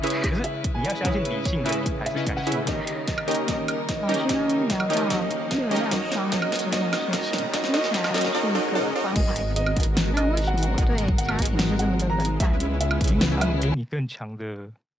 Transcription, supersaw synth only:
0.04 C#4 E4 G#4 B4 E5
1.05 C#4 E4 G#4 B4 E5
1.66 C#4 E4 G#4 B4 E5
2.47 C#4 E4 G#4 B4 E5
2.67 C#4 D#4 G4 A#4 D#5
3.28 C#4 D#4 G4 A#4 D#5
3.48 C#4 D#4 G4 A#4 D#5
4.09 C#4 D#4 G4 A#4 D#5
4.29 C#4 D#4 G4 A#4 D#5
4.90 C#4 D#4 G4 A#4 D#5
5.10 C#4 D#4 G4 A#4 D#5
5.71 C#4 D#4 G4 A#4 D#5
5.91 C#4 D#4 F#4 A#4 D#5
6.32 C#4 D#4 F#4 A#4 D#5
6.72 C#4 D#4 F#4 A#4 D#5
7.13 C#4 D#4 F#4 A#4 D#5
7.54 C#4 D#4 F#4 A#4 D#5
7.74 C#4 D#4 F#4 A#4 D#5
7.94 C#4 D#4 F#4 A#4 D#5
8.14 C#4 D#4 F#4 A#4 D#5
8.35 C#4 D#4 F#4 A#4 D#5
8.55 C#4 D#4 F#4 A#4 D#5
8.75 C#4 D#4 F#4 A#4 D#5
8.95 C#4 D#4 F#4 A#4 D#5
9.16 B3 F#4 G#4 A#4 D#5
9.77 B3 F#4 G#4 A#4 D#5
10.78 B3 F#4 G#4 A#4 D#5
11.39 B3 F#4 G#4 A#4 D#5
12.40 C#4 E4 G#4 B4 E5
13.01 C#4 E4 G#4 B4 E5

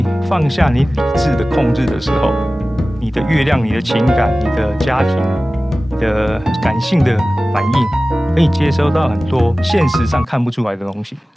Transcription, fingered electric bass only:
Already playing: F#2
0.59 C#2
1.14 C2
2.06 B1
2.60 A#1
3.52 A#2
4.07 C#2
4.99 F#2
5.36 C2
5.54 B1
6.46 B2
7.01 G2
7.92 C2
8.28 E2
8.47 F2
9.39 F2
9.94 D#2

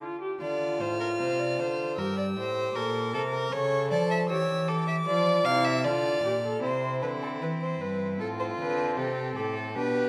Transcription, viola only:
0.02 F4
0.21 G4
0.41 F4
1.98 G4
2.75 A4
3.14 A#4
3.53 A4
4.30 G4
5.08 F4
5.46 E4
5.85 F4
6.24 G4
6.43 A4
6.63 C4
8.20 C4
9.76 D4

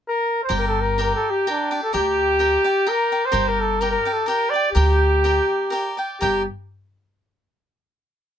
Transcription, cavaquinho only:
0.49 G4 A#4 D5 G5
0.98 G4 A#4 D5 G5
1.47 G4 A#4 D5 G5
1.71 G4 D5 G5
1.93 G4 A#4 D5 G5
2.39 G4 A#4 D5 G5
2.64 G4 D5 G5
2.86 G4 A#4 D5 G5
3.12 G4 D5 G5
3.32 G4 A#4 D5 G5
3.81 G4 A#4 D5 G5
4.05 G4 D5 G5
4.26 G4 A#4 D5 G5
4.54 G4 D5 G5
4.75 G4 A#4 D5 G5
5.24 G4 A#4 D5 G5
5.70 G4 A#4 D5 G5
5.97 G4 D5 G5
6.21 G4 A#4 D5 G5

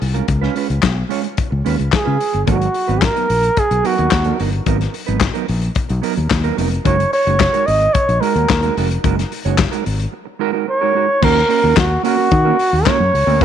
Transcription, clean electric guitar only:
0.00 muted clean electric guitar stroke
0.14 G#3 C#4 F4 A#4
0.41 G#3 C#4 F4 B4
0.55 G#3 C#4 F4 B4
0.69 muted clean electric guitar stroke
0.84 muted clean electric guitar stroke
0.96 muted clean electric guitar stroke
1.09 G#3 C#4 F4 C#5
1.23 muted clean electric guitar stroke
1.37 muted clean electric guitar stroke
1.51 muted clean electric guitar stroke
1.65 G#3 C#4 F4 B4
1.78 muted clean electric guitar stroke
2.05 G#3 C#4 F4 B4
2.33 muted clean electric guitar stroke
2.46 F#3 B3 D#4 A#4
2.60 muted clean electric guitar stroke
2.74 muted clean electric guitar stroke
2.88 F#3 B3 D#4 B4
3.15 F#3 B3 D#4 A#4
3.29 muted clean electric guitar stroke
3.43 muted clean electric guitar stroke
3.57 muted clean electric guitar stroke
3.70 muted clean electric guitar stroke
3.83 F#3 B3 D#4 A#4
3.97 F#3 B3 D#4 A#4
4.11 muted clean electric guitar stroke
4.25 F#3 B3 D#4 A#4
4.39 F#3 B3 D#4 A#4
4.52 muted clean electric guitar stroke
4.66 F#3 B3 D#4 A#4
4.80 muted clean electric guitar stroke
4.93 muted clean electric guitar stroke
5.07 F#3 B3 D#4 B4
5.34 F#3 B3 D#4 A#4
5.48 muted clean electric guitar stroke
5.62 muted clean electric guitar stroke
5.89 muted clean electric guitar stroke
6.02 F#3 B3 D#4 A#4
6.16 muted clean electric guitar stroke
6.30 muted clean electric guitar stroke
6.44 F#3 B3 D#4 A#4
6.57 F#3 B3 D#4 A#4
6.71 muted clean electric guitar stroke
6.85 G#3 D#4 F#4 A#4
6.98 muted clean electric guitar stroke
7.12 muted clean electric guitar stroke
7.26 G#3 D#4 F#4 C#5
7.53 G#3 D#4 F#4 A#4
7.80 muted clean electric guitar stroke
7.94 muted clean electric guitar stroke
8.08 muted clean electric guitar stroke
8.21 G#3 D#4 F#4 A#4
8.35 G#3 D#4 F#4 A#4
8.63 G#3 D#4 F#4 A#4
8.77 G#3 D#4 F#4 A#4
8.91 muted clean electric guitar stroke
9.04 G#3 D#4 F#4 A#4
9.18 muted clean electric guitar stroke
9.32 muted clean electric guitar stroke
9.45 G#3 D#4 F#4 C#5
9.72 G#3 D#4 F#4 A#4
9.99 muted clean electric guitar stroke
10.12 muted clean electric guitar stroke
10.25 muted clean electric guitar stroke
10.39 G#3 D#4 F#4 A#4
10.53 G#3 D#4 F#4 A#4
10.68 muted clean electric guitar stroke
10.81 G#3 D#4 F#4 A#4
10.95 G#3 D#4 F#4 A#4
11.22 A#3 C#4 F#4 A#4
11.48 A#3 C#4 F#4 A#4
11.62 A#3 C#4 F#4 A#4
11.78 muted clean electric guitar stroke
11.90 muted clean electric guitar stroke
12.03 A#3 C#4 F#4 A#4
12.17 A#3 C#4 F#4 A#4
12.31 muted clean electric guitar stroke
12.45 A#3 C#4 F#4 A#4
12.59 muted clean electric guitar stroke
12.72 muted clean electric guitar stroke
12.85 A#3 C#4 F#4 A#4
13.00 muted clean electric guitar stroke
13.13 muted clean electric guitar stroke
13.26 A#3 C#4 F#4 A#4
13.40 A#3 C#4 F#4

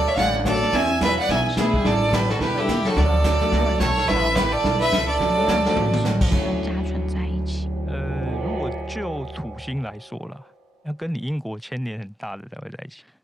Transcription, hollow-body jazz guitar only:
0.16 D3 F#3 A3 C#4 F#4
0.44 D3 F#3 A3 C#4 F#4
0.73 E3 B3 D4 G#4
1.00 E3 B3 D4 G#4
1.30 E3 B3 D4 G#4
1.57 E3 B3 D4 G#4
1.84 D3 G3 D4 E4 A4
2.12 D3 G3 D4 E4 A4
2.39 D3 G3 D4 E4 A4
2.67 D3 G3 D4 E4 A4
2.96 D3 F#3 A3 C#4 F#4
3.24 D3 F#3 A3 C#4 F#4
3.52 D3 F#3 A3 C#4 F#4
3.79 D3 F#3 A3 C#4 F#4
4.08 D3 G3 D4 E4 A4
4.36 D3 G3 D4 E4 A4
4.63 D3 G3 D4 E4 A4
4.92 D3 G3 D4 E4 A4
5.19 D3 F#3 A3 C#4 F#4
5.47 D3 F#3 A3 C#4 F#4
5.75 D3 F#3 A3 C#4 F#4
6.03 D3 F#3 A3 C#4 F#4
6.31 D3 F#3 A3 C#4 F#4

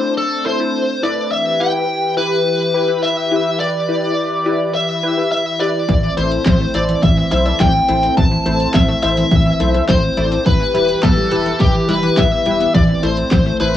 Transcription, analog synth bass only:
5.89 A1
6.17 A1
6.46 A1
6.74 A1
7.03 A1
7.31 B1
7.60 A1
7.89 A1
8.17 A1
8.46 A1
8.74 A1
9.03 A1
9.31 A1
9.60 B1
9.89 A1
10.17 A1
10.46 E1
10.74 E1
11.03 E1
11.32 E1
11.60 E1
11.89 F1
12.17 E1
12.46 E1
12.74 A1
13.03 A1
13.31 A1
13.60 A1

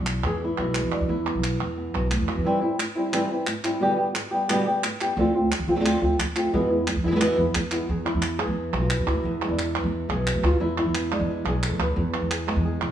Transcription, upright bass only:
0.00 B1
0.23 E2
0.58 B1
0.83 E2
1.00 E2
1.09 E2
1.35 B1
1.60 E2
1.94 B1
2.20 E2
2.37 E2
5.17 D2
5.59 D2
5.68 D2
6.02 D2
6.19 D2
6.54 E2
6.96 E2
7.04 E2
7.38 E2
7.55 E2
7.89 E2
8.14 E2
8.47 E2
8.73 B1
8.99 E2
9.07 D2
9.23 E2
9.49 E2
9.84 E2
10.09 B1
10.35 E2
10.43 D2
10.60 E2
10.86 E2
11.20 E2
11.45 B1
11.71 E2
11.79 D2
11.97 E2
12.22 E2
12.56 E2
12.82 B2

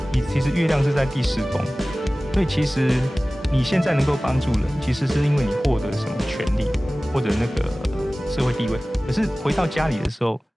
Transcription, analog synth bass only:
0.00 G1
0.14 G1
0.28 G2
0.42 G1
0.69 G1
0.97 F#1
1.24 G1
1.52 G2
1.79 G1
2.07 G1
2.21 G1
2.34 G1
2.48 G2
2.62 G1
2.89 G1
3.17 C2
3.45 D2
3.72 D3
4.00 D2
4.27 D2
4.41 D2
4.54 D2
4.68 D3
4.82 D2
5.10 D2
5.37 G1
5.65 A1
5.92 A2
6.20 A1
6.47 A1
6.61 A1
6.74 D2
6.88 D3
7.02 D2
7.30 D2
7.57 F#1
7.85 G1
7.99 G1
8.26 G1
8.40 G1
8.67 G1
8.95 G1
9.22 G1
9.50 G1
9.77 F#1
10.05 G1

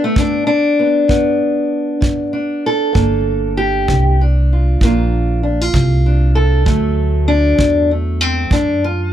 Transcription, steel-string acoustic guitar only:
Already playing: B3
0.04 A3
0.18 D3 D4
0.47 D4
0.79 B3
1.08 G2 B3
2.01 D3
2.33 D4
2.66 A4
2.93 G2 A#3 D4
3.57 G4
3.89 D3
4.21 D4
4.53 F4
4.83 G2 A#3 D4 F4
5.43 D4
5.61 F4
5.74 D3
6.06 D4
6.35 A4
6.66 D2 F#3 A3
7.28 D4
7.59 D3
7.91 A3
8.21 C4
8.52 D2 D4
8.84 F4

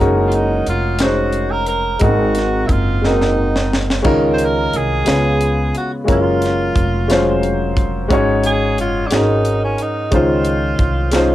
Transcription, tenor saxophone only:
0.27 F4
0.35 D#4
0.69 F4
1.03 F#4
1.51 A#4
1.68 A#4
2.02 F#4
2.67 E4
2.71 F4
3.06 D#4
4.34 C5
4.45 A#4
4.77 G#4
5.77 F#4
6.12 F4
8.46 G#4
8.81 F4
9.07 D4
9.14 D#4
9.64 C#4
9.82 D#4
10.15 F4

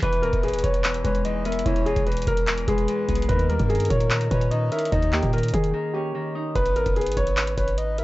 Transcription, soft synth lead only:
0.02 B4
1.04 C#5
1.25 D#5
1.45 E5
1.66 C#5
2.68 B4
3.29 A#4
4.31 C#5
4.51 D#5
4.72 E5
4.92 D#5
6.55 B4
7.57 C#5
7.78 D#5
7.98 E5

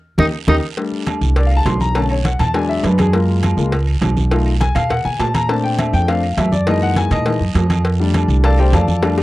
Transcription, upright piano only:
0.18 D#4 G4 A#4
0.49 D#4 G4 A#4
0.77 G3 A3 D4
1.37 D5
1.46 F5
1.57 A5
1.66 C6
1.81 A#5
1.95 D3 A3 C#4 A5
2.11 C#5
2.25 F#5
2.40 A5
2.54 F#3 G#3 D4 G#5
2.69 E5
2.84 B4
2.99 G#4
3.13 G#3 A#3 F4 A#4
3.57 G#3 A#3 F4
4.31 A3 D#4 F4
4.60 G#5
4.75 F5
4.90 F#5
5.05 G#5
5.20 A5
5.34 A#5
5.48 A3 C4 D4 A5
5.64 G5
5.79 E5
5.94 G5
6.08 A3 C4 D4 F5
6.38 E5
6.52 D5
6.67 E3 G#3 A#3 D#4 D#5
6.83 F#5
6.97 G#5
7.12 D#5
7.26 E3 G#3 A#3 D#4
8.00 G3 A3 D4
8.44 A4 D5 F5 A5
8.58 G3 A3 D4 G4 C5 D5 G5
8.74 A4 D5 F5 A5
9.02 G3 A3 D4

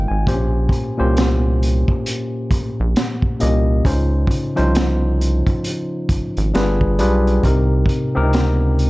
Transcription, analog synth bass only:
0.11 G#1
0.28 A#1
1.00 C2
2.52 A#1
2.80 A#1
3.43 C2
3.86 C#2
4.59 C2
6.10 G#1
6.38 G#1
6.56 G1
7.00 B1
7.45 C2
8.17 C#2

